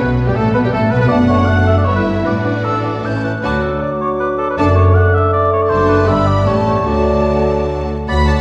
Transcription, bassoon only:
0.00 B3
0.28 G3
0.37 A3
0.55 B3
0.65 G3
0.74 A3
0.93 B3
1.02 B3
1.11 A3
1.30 A3
1.48 A3
1.69 A3
1.88 E3
2.07 E3
2.25 E3
2.45 E3
2.65 E3
2.85 E3
3.05 E3
3.24 E3
3.44 F#3
4.59 A3
6.08 G3
6.87 F#3
8.09 F#3
8.28 F#3

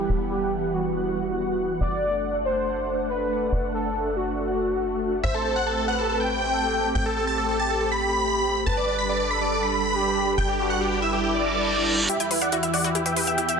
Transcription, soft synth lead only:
Already playing: G4
0.31 G4
0.74 F#4
1.81 D5
2.45 C5
3.09 B4
3.74 A4
4.17 F#4
5.24 C5
5.88 B4
6.52 A4
7.16 A4
7.59 G4
8.66 B4
9.31 A4
9.95 G4
10.59 F#4
11.02 E4

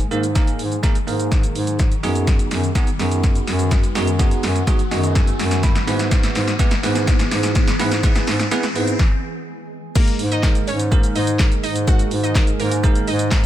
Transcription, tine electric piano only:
0.11 A#3 D#4 G#4 A#4
0.35 A#3 D#4 G#4 A#4
0.83 A#3 D#4 G#4 A#4
1.07 A#3 D#4 G#4 A#4
2.03 B3 D#4 F#4 G#4
2.75 B3 D#4 F#4 G#4
2.99 B3 D#4 F#4 G#4
3.95 B3 D#4 F#4 G#4
4.19 B3 D#4 F#4 G#4
4.67 B3 D#4 F#4 G#4
4.91 B3 D#4 F#4 G#4 D#5
5.15 G#5
5.63 B5
5.87 B3 E4 G#4 B4
6.59 B3 E4 G#4 B4
6.83 B3 E4 G#4 B4
7.79 B3 E4 G#4 B4
8.03 B3 E4 G#4 B4
8.51 B3 E4 G#4 B4
8.75 B3 E4 G#4 B4
9.95 G#3 A#3 D#4 G#4 A#4
10.43 G#3 A#3 D#4 G#4 A#4
10.91 G#3 A#3 D#4 G#4 A#4
11.39 G#3 A#3 D#4 G#4 A#4
11.87 G#3 A#3 D#4 G#4 A#4
12.35 G#3 A#3 D#4 G#4 A#4
12.83 G#3 A#3 D#4 G#4 A#4
13.31 G#3 A#3 D#4 G#4 A#4

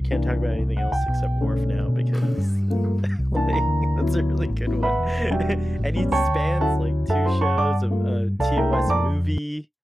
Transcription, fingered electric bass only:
Already playing: C2
0.59 C2
0.91 C2
1.08 B1
1.88 B2
2.37 G2
3.19 C2
3.68 D2
4.49 A1
4.98 E1
5.79 A1
6.12 C#2
6.27 D2
7.08 F#2
7.57 G2
8.39 C2
8.88 F2

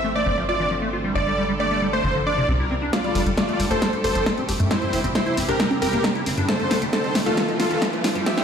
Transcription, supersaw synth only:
0.15 D5
0.49 D5
1.15 D5
1.60 D5
1.93 C5
2.27 D5
2.93 F4 D5
3.38 F4 D5
3.71 A4 C5
4.04 A4 C5
4.71 E4 C5
5.15 E4 C5
5.48 G4 A#4
5.82 G4 A#4
6.49 A4 C5
6.93 A4 C5
7.26 F4 A4
7.60 F4 A4
8.26 G4 E5

